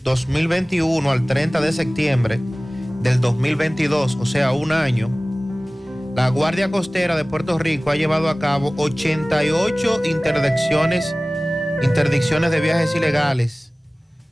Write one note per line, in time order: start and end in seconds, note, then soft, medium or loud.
0.20 2.51 C2 soft
0.59 2.54 G2 soft
0.99 2.14 G3 soft
1.38 2.55 D4 soft
1.76 3.99 E4 soft
2.15 3.25 G3 soft
2.52 4.74 C2 soft
2.89 4.78 G2 soft
3.27 4.37 G3 soft
3.64 4.78 B3 soft
4.00 6.23 E4 soft
4.38 5.48 G3 soft
4.75 6.98 C2 soft
5.12 7.36 G2 soft
5.49 6.61 G3 soft
5.87 8.15 C4 soft
6.24 8.57 E4 soft
6.62 7.75 G3 soft
6.99 9.40 C2 soft
7.37 9.43 G2 soft
7.76 8.98 G3 soft
8.16 12.06 C4 soft
8.58 11.01 E4 soft
8.98 11.82 G3 soft
8.98 9.41 A#4 soft
9.40 11.82 C2 soft
9.40 10.25 B4 soft
9.81 11.82 G2 soft
10.23 11.40 E3 soft
10.23 11.04 E5 soft
10.64 11.82 D4 soft
11.02 13.32 E4 soft
11.02 11.80 D5 soft
11.41 11.82 E3 soft
11.78 13.32 A2 soft
11.78 12.57 B4 soft
12.17 13.32 A3 soft
12.56 13.32 E3 soft
12.56 13.32 C5 soft
12.95 13.32 C4 soft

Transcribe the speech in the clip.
2021 al 30 de septiembre del 2022, o sea, un año, la Guardia Costera de Puerto Rico ha llevado a cabo 88 interdicciones, interdicciones de viajes ilegales